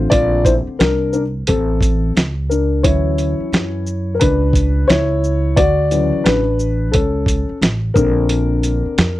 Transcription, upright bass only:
0.12 A#1
0.67 muted upright bass stroke
0.80 C2
1.49 A1
2.16 C#2
2.84 D2
3.40 muted upright bass stroke
3.52 F#2
4.22 C#2
4.89 C#2
5.57 D2
6.13 muted upright bass stroke
6.25 A1
6.95 C#2
7.49 muted upright bass stroke
7.61 A1
7.96 A#1
8.85 muted upright bass stroke
8.98 F2

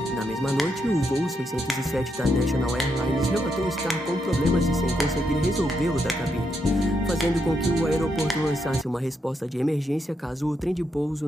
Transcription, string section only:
Already playing: A#2 G4 A#5
0.05 G5
2.24 A#4 D5 E5 C6
4.44 D#5 F5
6.65 G4 G5

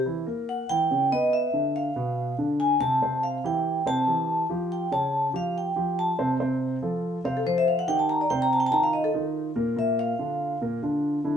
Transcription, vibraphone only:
0.49 F#5
0.69 G5
1.12 D#5
1.33 E5
1.76 F5
2.60 G#5
2.81 A5
3.23 F5
3.46 G5
3.87 A5
4.72 G5
4.93 A5
5.36 F5
5.58 G5
5.99 A5
7.25 F5
7.37 A4
7.47 C5
7.58 E5
7.68 F5
7.79 F#5
7.88 G5
7.99 A5
8.09 A#5
8.21 D5
8.30 G5
8.42 A#5
8.53 A5
8.60 G5
8.66 A5
8.72 A#5
8.84 F5
8.93 D#5
9.04 A4
9.79 E5
9.99 F5

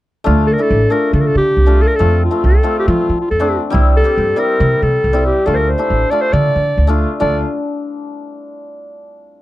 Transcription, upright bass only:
0.27 D2
0.70 A1
1.13 D3
1.35 D3
1.57 C2
2.00 F2
2.44 C2
2.88 F3
3.09 F3
3.31 F2
3.74 C2
4.17 G2
4.60 C3
4.82 C3
5.04 C2
5.47 D2
5.90 A1
6.33 D3
6.56 D3
6.77 D2
7.22 D2

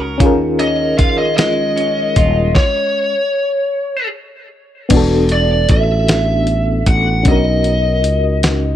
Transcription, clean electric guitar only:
Already playing: G#3 C#4 F#4
0.00 A#4
0.20 D#3
0.59 C#4
0.98 F4
1.37 G#3
1.76 C#4
2.17 F4

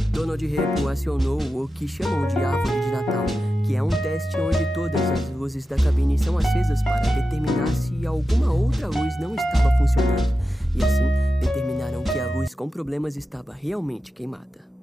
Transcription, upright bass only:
Already playing: G#1
0.13 A#1
0.56 muted upright bass stroke
0.75 C#2
1.38 D#2
2.01 F#2
2.63 A#2
3.26 G#2
3.89 F#2
4.51 F2
5.14 D#2
5.77 C#2
6.40 G#1
7.03 A#1
7.66 B1
8.29 C#2
8.50 B1
8.70 G#1
8.92 D#2
9.54 B1
10.18 A#1
10.39 F#1
10.60 D#1
10.81 C#2
11.44 D#2
12.06 F2

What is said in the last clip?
Donald Repo acionou o que chamam de árvore de Natal, que é um teste onde todas as luzes da cabine são acesas para determinar se alguma outra luz não estava funcionando, e assim determinaram que a luz com problemas estava realmente queimada.